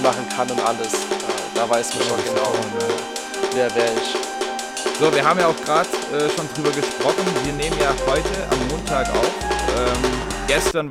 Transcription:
Already playing: string section G#3 D4 F4 G4, synth texture G5 G6
0.04 snare
0.13 ride
0.31 ride
0.48 ride
0.58 snare
0.66 ride
0.84 ride
0.93 snare
1.02 ride
1.11 snare
1.20 ride
1.29 snare
1.38 ride
1.56 snare, ride
1.73 string section A#3 C4 D#4, ride
1.91 open hi-hat
2.00 snare
2.09 ride
2.18 snare
2.27 soft synth lead C5, ride
2.36 snare
2.45 ride
2.54 snare
2.62 ride
2.72 soft synth lead A#4
2.80 ride
2.90 snare
2.98 ride
3.16 ride
3.34 soft synth lead G4, ride
3.43 snare
3.52 ride
3.69 ride
3.79 snare
3.87 ride
3.97 snare
4.05 ride
4.15 snare
4.23 ride
4.41 snare, ride
4.59 ride
4.77 open hi-hat
4.86 snare
4.95 ride
5.04 snare
5.13 snare, ride
5.22 snare
5.31 ride
5.40 snare, ride
5.48 snare
5.58 ride
5.66 ride
5.75 snare
5.84 ride
5.93 snare
6.02 ride
6.20 ride
6.29 snare
6.37 ride
6.55 ride
6.65 snare
6.73 ride
6.83 snare
6.91 ride
7.00 snare
7.09 snare, ride
7.18 snare, ride
7.27 snare, ride
7.36 snare, ride
7.44 808-style bass F1, string section G#3 D4 F4 G4, synth texture A#5 A#6, kick, ride, riser
7.62 open hi-hat
7.71 snare
7.80 snare, ride
7.89 snare
7.98 soft synth lead C5, ride
8.07 snare
8.16 808-style bass G#1, ride
8.25 snare
8.34 kick, ride
8.52 snare, ride
8.61 snare
8.70 ride
8.79 kick
8.87 soft synth lead F5, kick, ride
9.05 ride
9.15 snare
9.23 snare, ride
9.41 808-style bass A#1, soft synth lead G#5, kick, ride
9.51 snare
9.59 ride
9.68 snare
9.77 ride
9.86 snare
9.95 808-style bass G#1, ride
10.04 snare
10.13 snare, ride
10.22 kick
10.30 808-style bass F1, kick, ride
10.48 open hi-hat
10.58 snare
10.66 808-style bass G1, snare, ride

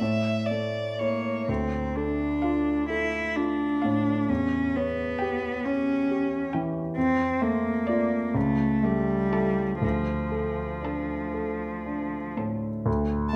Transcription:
Already playing: violin E5
0.01 grand piano A2
0.46 violin D5
0.51 grand piano A3
0.99 cello A#3, grand piano E4 C#5, violin C#5
1.49 grand piano D2, cello C4
1.96 cello D4, grand piano A4
2.42 grand piano F4, violin F5
2.89 cello E4, grand piano A4
3.36 cello D4, grand piano F4
3.82 grand piano A2, violin F5
4.29 grand piano E2, cello C#4
4.76 cello B3, grand piano C#5
5.19 grand piano G4, violin G5
5.65 cello C#4, grand piano C#5
6.11 grand piano G4
6.53 grand piano E3, violin G5
6.97 grand piano F2, cello C4
7.41 grand piano A3, cello A#3
7.86 grand piano F4 D5, violin D5
8.35 grand piano C#2, cello A3
8.83 cello G3, grand piano A3
9.32 grand piano E4 A4, violin A4
9.82 grand piano D2, cello F3
10.32 grand piano A4
10.82 grand piano D4, violin A4
11.34 grand piano A4
11.86 grand piano D4
12.37 grand piano A2, violin A4
12.86 grand piano D2

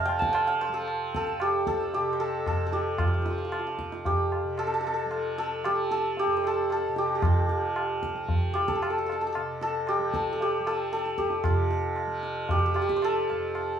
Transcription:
Already playing: tanpura F2 C3 F3, santur G4 A4 C5 F5
0.05 tanpura F3, santur G5, tabla na
0.19 santur A5, tabla ke
0.33 santur G5, tabla na
0.47 santur F5
0.61 santur C5, tabla na
0.69 tanpura F3
0.74 santur A4
0.88 tabla na
1.15 santur A4, tabla ke
1.27 tanpura F2, tabla te
1.40 santur G4, tabla na
1.67 santur A4, tabla ke
1.81 tabla te
1.94 tanpura C3, santur G4, tabla tin
2.13 santur C5
2.20 santur A4, tabla na
2.46 santur A4, tabla na, tabla ge
2.58 tanpura F3
2.67 santur A4
2.72 santur G4, tabla te
2.98 santur F4, tabla na, tabla ge
3.07 santur F4
3.14 tanpura F3, santur F4
3.22 santur F4, tabla te
3.30 santur F4
3.38 santur F4
3.45 santur F4
3.52 santur F4, tabla na
3.59 santur F4
3.67 santur F4
3.79 tanpura F2, tabla ke
3.92 tabla te
4.05 santur G4, tabla tin, tabla ge
4.32 tabla na
4.44 tanpura C3
4.58 santur A4, tabla na
4.67 santur A4
4.74 santur A4
4.81 santur A4, tabla na
4.87 santur A4
4.94 santur A4
5.05 tanpura F3
5.11 tabla na
5.38 santur A4, tabla te
5.64 tanpura F3, santur G4, tabla na
5.91 santur A4, tabla te
6.17 santur G4, tabla tin
6.27 tanpura F2
6.37 santur C5
6.44 santur A4, tabla na
6.70 santur A4, tabla na
6.88 tanpura C3
6.96 santur G4, tabla te
7.15 santur G4
7.22 santur F4, tabla na, tabla ge
7.49 tanpura F3, tabla te
7.76 tabla na
8.03 tabla ke
8.13 tanpura F3, tabla te
8.28 tabla tin, tabla ge
8.54 santur G4, tabla na
8.68 santur A4, tabla ke
8.75 tanpura F2, santur A4
8.82 santur A4, tabla na
8.90 santur A4
8.98 santur A4
9.06 santur A4, tabla na
9.12 santur A4
9.21 santur A4
9.27 santur A4
9.33 tanpura C3, santur A4, tabla na
9.61 santur A4, tabla te
9.87 santur G4, tabla na
9.99 tanpura F3
10.14 santur A4, tabla ke
10.28 tabla te
10.33 santur A4
10.41 santur G4, tabla tin
10.60 tanpura F3
10.67 santur A4, tabla na
10.93 santur A4, tabla te
11.06 tabla te
11.18 tanpura F2, santur G4, tabla ke
11.30 tabla te
11.44 tanpura C3, santur F4, tabla na, tabla ge
11.71 tabla te
11.96 tabla na
12.06 tanpura F3
12.23 tabla te
12.49 santur G4, tabla tin, tabla ge
12.59 santur G4
12.66 tanpura F3, santur G4
12.74 santur G4, tabla na
12.82 santur G4
12.89 santur G4, tabla ke
12.96 santur C5
13.02 santur A4, tabla na
13.30 tanpura F2, tabla na
13.55 tabla na

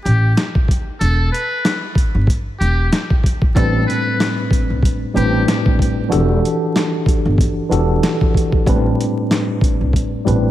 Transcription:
0.04 upright bass A1, muted trumpet G4, closed hi-hat
0.37 snare, closed hi-hat
0.55 kick
0.68 kick, closed hi-hat
1.00 upright bass E1, muted trumpet A4, closed hi-hat
1.32 muted trumpet B4, closed hi-hat
1.65 snare, closed hi-hat
1.95 kick, closed hi-hat
2.15 upright bass G1
2.27 kick, closed hi-hat
2.59 upright bass E1, muted trumpet G4, closed hi-hat
2.93 snare, closed hi-hat
3.10 kick
3.24 kick, closed hi-hat
3.42 kick
3.55 upright bass A1, tine electric piano A2 G3 C4 D4 B4, muted trumpet A4, kick, closed hi-hat
3.86 muted trumpet B4, closed hi-hat
4.20 snare, closed hi-hat
4.51 kick, closed hi-hat
4.70 upright bass C2
4.83 kick, closed hi-hat
5.13 upright bass A1, tine electric piano A2 G3 C4 D4 B4, muted trumpet G4, closed hi-hat
5.48 snare, closed hi-hat
5.66 kick
5.79 kick, closed hi-hat
6.08 upright bass E1, tine electric piano E3 D4 F#4 G4 A4, closed hi-hat
6.45 closed hi-hat
6.76 snare, closed hi-hat
7.06 kick, closed hi-hat
7.25 upright bass G1
7.38 kick, closed hi-hat
7.69 upright bass E1, tine electric piano E3 D4 F#4 G4 A4, closed hi-hat
8.03 snare, closed hi-hat
8.21 kick
8.34 kick, closed hi-hat
8.52 kick
8.65 upright bass A1, tine electric piano A2 G3 C4 D4 B4, kick, closed hi-hat
9.01 closed hi-hat
9.31 snare, closed hi-hat
9.61 kick, closed hi-hat
9.81 upright bass C2
9.93 kick, closed hi-hat
10.24 upright bass A1, tine electric piano A2 G3 C4 D4 B4, closed hi-hat

